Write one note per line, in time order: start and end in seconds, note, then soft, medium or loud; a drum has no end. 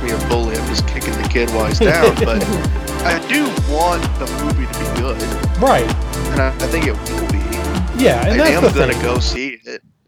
0.00 0.18 C2 loud
0.00 3.53 D3 medium
0.00 3.54 C4 medium
0.00 0.17 D4 medium
0.00 0.17 E4 medium
0.00 0.17 G4 medium
0.00 0.17 C5 medium
0.00 0.17 E5 medium
0.08 open hi-hat loud
0.08 shaker medium
0.20 0.64 C2 loud
0.20 0.64 D4 medium
0.20 0.64 E4 medium
0.20 0.64 G4 medium
0.20 0.64 C5 medium
0.20 0.64 G5 medium
0.20 closed hi-hat soft
0.20 shaker soft
0.32 kick loud
0.32 clap loud
0.32 closed hi-hat medium
0.32 shaker soft
0.43 closed hi-hat soft
0.55 open hi-hat medium
0.55 shaker medium
0.67 0.99 C2 loud
0.67 0.95 D4 medium
0.67 0.95 E4 medium
0.67 0.95 G4 medium
0.67 0.95 C5 medium
0.67 0.95 A5 medium
0.67 closed hi-hat soft
0.67 shaker soft
0.78 kick loud
0.78 closed hi-hat loud
0.78 shaker soft
1.01 1.34 C2 loud
1.01 1.34 D4 loud
1.01 1.34 E4 medium
1.01 1.34 G4 medium
1.01 1.34 C5 medium
1.01 1.34 G5 loud
1.01 open hi-hat loud
1.01 shaker medium
1.13 closed hi-hat soft
1.13 shaker soft
1.25 kick loud
1.25 clap loud
1.25 closed hi-hat loud
1.25 shaker soft
1.36 1.69 C2 loud
1.36 1.69 D4 medium
1.36 1.69 E4 medium
1.36 1.69 G4 medium
1.36 1.69 C5 medium
1.36 1.69 A5 medium
1.36 closed hi-hat soft
1.48 open hi-hat medium
1.48 shaker medium
1.60 cross-stick medium
1.60 closed hi-hat soft
1.60 shaker soft
1.71 2.04 C2 loud
1.71 2.04 D4 medium
1.71 2.04 E4 medium
1.71 2.04 G4 medium
1.71 2.04 C5 medium
1.71 2.04 E5 loud
1.71 kick loud
1.71 closed hi-hat loud
1.71 shaker soft
1.83 closed hi-hat soft
1.94 open hi-hat loud
1.94 shaker medium
2.06 2.50 C2 loud
2.06 2.50 D4 medium
2.06 2.50 E4 medium
2.06 2.50 G4 medium
2.06 2.50 C5 medium
2.06 2.50 G5 medium
2.06 closed hi-hat soft
2.06 shaker soft
2.18 kick loud
2.18 clap loud
2.18 closed hi-hat medium
2.18 shaker soft
2.29 closed hi-hat soft
2.41 open hi-hat medium
2.41 shaker medium
2.53 2.85 C2 loud
2.53 2.81 D4 medium
2.53 2.81 E4 medium
2.53 2.81 G4 medium
2.53 2.81 C5 medium
2.53 2.81 A5 medium
2.53 closed hi-hat soft
2.53 shaker soft
2.64 kick loud
2.64 closed hi-hat loud
2.64 reverse cymbal medium
2.64 shaker soft
2.76 cross-stick medium
2.88 2.97 C2 loud
2.88 2.97 D4 medium
2.88 2.97 E4 medium
2.88 2.97 G4 medium
2.88 2.97 C5 medium
2.88 2.97 A5 medium
2.88 open hi-hat loud
2.88 shaker medium
2.99 3.11 C2 medium
2.99 3.20 D4 loud
2.99 3.20 E4 medium
2.99 3.20 G4 medium
2.99 3.20 C5 medium
2.99 3.20 G5 loud
2.99 closed hi-hat soft
2.99 shaker soft
3.11 clap loud
3.11 closed hi-hat loud
3.11 shaker soft
3.22 3.55 D4 medium
3.22 3.55 E4 medium
3.22 3.55 G4 medium
3.22 3.55 C5 medium
3.22 3.55 G5 medium
3.22 closed hi-hat soft
3.34 open hi-hat medium
3.34 shaker medium
3.46 cross-stick medium
3.46 closed hi-hat soft
3.46 shaker soft
3.57 3.90 A1 loud
3.57 7.26 C3 medium
3.57 5.42 A3 medium
3.57 3.89 E4 medium
3.57 3.89 A4 medium
3.57 3.89 C5 medium
3.57 kick loud
3.57 closed hi-hat loud
3.57 crash medium
3.57 shaker soft
3.69 closed hi-hat soft
3.81 open hi-hat loud
3.81 shaker medium
3.92 4.36 A1 loud
3.92 4.36 E4 medium
3.92 4.36 A4 medium
3.92 4.36 D5 medium
3.92 closed hi-hat soft
3.92 shaker soft
4.04 kick loud
4.04 clap loud
4.04 closed hi-hat medium
4.04 shaker soft
4.15 closed hi-hat soft
4.27 open hi-hat medium
4.27 shaker medium
4.39 4.71 A1 loud
4.39 4.67 E4 medium
4.39 4.67 A4 medium
4.39 4.67 E5 medium
4.39 closed hi-hat soft
4.39 shaker soft
4.50 kick loud
4.50 closed hi-hat loud
4.50 shaker soft
4.73 5.06 A1 loud
4.73 5.06 E4 loud
4.73 5.06 A4 medium
4.73 5.06 D5 loud
4.73 open hi-hat loud
4.73 shaker medium
4.85 closed hi-hat soft
4.85 shaker soft
4.97 kick loud
4.97 clap loud
4.97 closed hi-hat loud
4.97 shaker soft
5.08 5.41 A1 loud
5.08 5.41 E4 medium
5.08 5.41 A4 medium
5.08 5.41 E5 medium
5.08 closed hi-hat soft
5.20 open hi-hat loud
5.20 shaker medium
5.32 cross-stick medium
5.32 closed hi-hat soft
5.32 shaker soft
5.43 5.76 A1 medium
5.43 7.28 B2 medium
5.43 5.75 E4 medium
5.43 5.75 A4 medium
5.43 5.75 C5 loud
5.43 kick loud
5.43 closed hi-hat loud
5.43 shaker soft
5.55 closed hi-hat soft
5.67 open hi-hat loud
5.67 shaker medium
5.78 6.22 A1 loud
5.78 6.22 E4 medium
5.78 6.22 A4 medium
5.78 6.22 D5 medium
5.78 closed hi-hat soft
5.78 shaker soft
5.90 kick loud
5.90 clap loud
5.90 closed hi-hat medium
5.90 shaker soft
6.02 closed hi-hat soft
6.13 open hi-hat medium
6.13 shaker medium
6.25 6.57 A1 loud
6.25 6.53 E4 medium
6.25 6.53 A4 medium
6.25 6.53 E5 medium
6.25 closed hi-hat soft
6.25 shaker soft
6.36 kick loud
6.36 closed hi-hat medium
6.36 shaker soft
6.60 6.92 A1 loud
6.60 6.92 E4 loud
6.60 6.92 A4 medium
6.60 6.92 D5 loud
6.60 open hi-hat loud
6.60 shaker medium
6.71 closed hi-hat soft
6.71 shaker soft
6.83 kick loud
6.83 clap loud
6.83 closed hi-hat medium
6.83 shaker soft
6.94 7.27 A1 loud
6.94 7.27 E4 medium
6.94 7.27 A4 medium
6.94 7.27 E5 medium
6.94 closed hi-hat soft
7.06 open hi-hat loud
7.06 shaker medium
7.18 cross-stick medium
7.18 closed hi-hat soft
7.18 shaker soft
7.29 7.62 D2 medium
7.29 9.36 D3 medium
7.29 9.36 F3 medium
7.29 7.62 D4 medium
7.29 7.62 E4 medium
7.29 7.62 F4 medium
7.29 7.62 A4 medium
7.29 7.62 E5 loud
7.29 kick loud
7.29 closed hi-hat loud
7.29 shaker soft
7.41 closed hi-hat soft
7.53 open hi-hat loud
7.53 shaker medium
7.64 8.09 D2 loud
7.64 8.08 D4 medium
7.64 8.08 E4 medium
7.64 8.08 F4 medium
7.64 8.08 A4 medium
7.64 8.08 F5 medium
7.64 closed hi-hat soft
7.64 shaker soft
7.76 kick loud
7.76 clap loud
7.76 closed hi-hat medium
7.76 shaker soft
7.88 closed hi-hat soft
7.99 open hi-hat loud
7.99 shaker medium
8.11 8.43 D2 loud
8.11 8.39 D4 medium
8.11 8.39 E4 medium
8.11 8.39 F4 medium
8.11 8.39 A4 medium
8.11 8.39 G5 medium
8.11 closed hi-hat soft
8.11 shaker soft
8.22 kick loud
8.22 closed hi-hat medium
8.22 shaker soft
8.46 8.78 D2 medium
8.46 8.78 D4 loud
8.46 8.78 E4 medium
8.46 8.78 F4 medium
8.46 8.78 A4 medium
8.46 8.78 F5 loud
8.46 open hi-hat loud
8.46 shaker medium
8.57 closed hi-hat soft
8.57 shaker soft
8.69 kick loud
8.69 clap loud
8.69 closed hi-hat medium
8.69 shaker soft
8.81 9.13 D2 loud
8.81 9.13 D4 medium
8.81 9.13 E4 medium
8.81 9.13 F4 medium
8.81 9.13 A4 medium
8.81 9.13 G5 medium
8.81 closed hi-hat soft
8.92 open hi-hat loud
8.92 shaker medium
9.04 cross-stick medium
9.04 closed hi-hat soft
9.04 shaker soft
9.15 9.36 D2 loud
9.15 9.36 D4 medium
9.15 9.36 E4 medium
9.15 9.36 F4 medium
9.15 9.36 A4 medium
9.15 9.36 E5 medium
9.15 kick loud
9.15 closed hi-hat medium
9.15 shaker soft
9.27 closed hi-hat soft